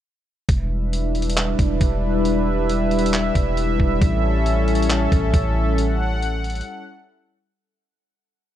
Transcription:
0.49 808-style bass E1, analog synth pad G3 D4 E4 B4 E5, kick, closed hi-hat
0.93 closed hi-hat
1.15 closed hi-hat
1.22 closed hi-hat
1.30 closed hi-hat
1.37 clap, closed hi-hat
1.59 808-style bass E1, kick, closed hi-hat
1.81 808-style bass E1, kick, closed hi-hat
2.25 closed hi-hat
2.69 closed hi-hat
2.91 closed hi-hat, open hi-hat
2.99 closed hi-hat
3.06 closed hi-hat
3.13 clap, closed hi-hat
3.35 808-style bass E1, kick, closed hi-hat
3.57 closed hi-hat
3.79 808-style bass E1, kick
4.02 808-style bass A1, analog synth pad C#4 A4, kick, closed hi-hat
4.46 closed hi-hat
4.68 closed hi-hat
4.75 closed hi-hat
4.82 closed hi-hat
4.90 clap, closed hi-hat
5.12 808-style bass A1, kick, closed hi-hat
5.34 808-style bass A1, kick, closed hi-hat
5.78 analog synth pad F#5, closed hi-hat
6.22 closed hi-hat
6.44 closed hi-hat
6.50 closed hi-hat
6.55 closed hi-hat
6.61 closed hi-hat

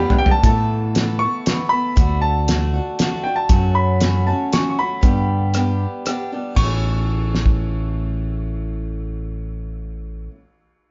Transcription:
Already playing: steel-string acoustic guitar G3 B3 D4 G4, upright piano G4, grand piano B5
0.10 floor tom
0.18 grand piano G5
0.26 floor tom
0.31 grand piano A5
0.43 fingered electric bass A2, steel-string acoustic guitar A2 E3 A3 B3 A4, grand piano A5, kick, closed hi-hat
0.95 steel-string acoustic guitar E3 A3 B3 A4, snare, closed hi-hat
1.19 steel-string acoustic guitar A3 B3 A4, grand piano C#6
1.46 steel-string acoustic guitar E3 A3 B3 A4, snare, closed hi-hat
1.69 steel-string acoustic guitar A3 B3 A4, grand piano B5
1.96 fingered electric bass D2, steel-string acoustic guitar D3 A3 D4 F#4, kick, closed hi-hat
2.22 grand piano A5
2.48 steel-string acoustic guitar D3 A3 D4 F#4, snare, closed hi-hat
2.73 steel-string acoustic guitar A3 D4 F#4
2.99 steel-string acoustic guitar D3 A3 D4 F#4, snare, closed hi-hat
3.24 steel-string acoustic guitar A3 D4 F#4, grand piano G5
3.36 grand piano A5
3.49 steel-string acoustic guitar F#2 C#3 F#3 A3 C#4 F#4, fingered electric bass F#2, kick, closed hi-hat
3.75 grand piano B5
4.00 steel-string acoustic guitar F#3 A3 C#4 F#4, snare, closed hi-hat
4.27 steel-string acoustic guitar F#3 A3 C#4 F#4, grand piano A5
4.53 steel-string acoustic guitar F#3 A3 C#4 F#4, grand piano C#6, snare, closed hi-hat
4.70 grand piano C#6
4.78 steel-string acoustic guitar F#3 A3 C#4 F#4, grand piano B5
5.01 steel-string acoustic guitar G2 D3 G3 B3 D4 G4, fingered electric bass G2, kick, closed hi-hat
5.54 steel-string acoustic guitar G3 B3 D4 G4, cross-stick, closed hi-hat
6.05 steel-string acoustic guitar G3 B3 D4 G4, cross-stick, closed hi-hat
6.32 steel-string acoustic guitar G3 B3 D4 G4
6.55 fingered electric bass A1, steel-string acoustic guitar A2 E3, grand piano C#6, kick, ride
6.61 steel-string acoustic guitar A3 C#4 A4
7.35 snare
7.46 kick

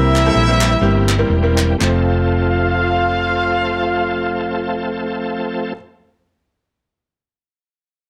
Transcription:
Already playing: fingered electric bass C2, grand piano C3 G3 A#3 C4 E4 A#4, tonewheel organ E3 G3 A#3 C4 G4, horn section E4 G4 A#4 E5
0.16 clap
0.25 grand piano G3 A#3 C4 E4 A4
0.35 fingered electric bass A#1
0.48 grand piano G3 A#3 C4 E4 A#4
0.61 clap
0.81 fingered electric bass G1, grand piano G3 A#3 C4 E4 G4
1.09 clap
1.18 grand piano G3 A#3 C4 E4 A#4
1.30 fingered electric bass E1
1.43 grand piano G3 A#3 C4 E4 A#4
1.58 clap
1.78 fingered electric bass F1, grand piano F2 A3 C4 F4, tonewheel organ F3 A3 C4 A4, horn section F4 F5, clap
1.83 grand piano C5

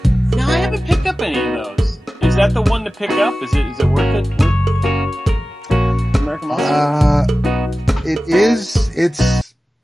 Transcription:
0.05 fingered electric bass B1, kick, closed hi-hat
0.32 closed hi-hat, cowbell
0.47 clean electric guitar B3 D#4 F#4, upright piano D#4 F#4 B4, closed hi-hat
0.76 closed hi-hat
0.91 fingered electric bass C#2, kick, cross-stick, closed hi-hat
1.19 cowbell
1.34 clean electric guitar B3 D#4 F#4, upright piano D#4 F#4 B4, closed hi-hat
1.64 closed hi-hat
1.78 kick, closed hi-hat, cowbell
2.07 cross-stick
2.21 fingered electric bass B1, clean electric guitar B3 D#4 F#4, upright piano D#4 F#4 B4, closed hi-hat
2.50 closed hi-hat
2.66 kick, cross-stick, closed hi-hat
2.94 closed hi-hat
3.06 clean electric guitar B3 D#4 F#4 G#4, upright piano D#4 F#4 B4
3.10 clean electric guitar F#4, cross-stick, open hi-hat
3.53 clean electric guitar G#4, kick, closed hi-hat
3.80 fingered electric bass F#1, closed hi-hat, cowbell
3.96 fingered electric bass G#1, clean electric guitar A#3 C#4 F#4 A#4, upright piano C#4 F#4 A#4, closed hi-hat
4.24 closed hi-hat
4.39 fingered electric bass F#1, clean electric guitar C#5, kick, cross-stick, closed hi-hat
4.67 cowbell
4.82 clean electric guitar A#3 C#4 F#4 C#5, upright piano C#4 F#4 A#4, closed hi-hat
5.13 closed hi-hat
5.26 clean electric guitar A#4, kick, closed hi-hat, cowbell
5.70 fingered electric bass A#1, clean electric guitar A#3 C#4 F#4, upright piano C#4 F#4 A#4, closed hi-hat
5.99 closed hi-hat
6.14 kick, cross-stick, closed hi-hat
6.42 closed hi-hat
6.57 clean electric guitar A#3 C#4 F#4, upright piano C#4 F#4 A#4, cross-stick, open hi-hat
7.01 fingered electric bass B1, kick, closed hi-hat
7.28 closed hi-hat, cowbell
7.44 clean electric guitar B3 D#4 F#4, upright piano D#4 F#4 B4, closed hi-hat
7.72 closed hi-hat
7.88 fingered electric bass C#2, kick, cross-stick, closed hi-hat
8.16 cowbell
8.31 clean electric guitar B3 D#4 F#4, upright piano D#4 F#4 B4, closed hi-hat
8.62 closed hi-hat
8.75 kick, closed hi-hat, cowbell
9.19 fingered electric bass B1, clean electric guitar B3 D#4 F#4, upright piano D#4 F#4 B4, closed hi-hat

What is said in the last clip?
No, I haven't picked up any of those. Is that the one to pick up? Is it is it worth it? Worth American Monster? uh, it is, it's,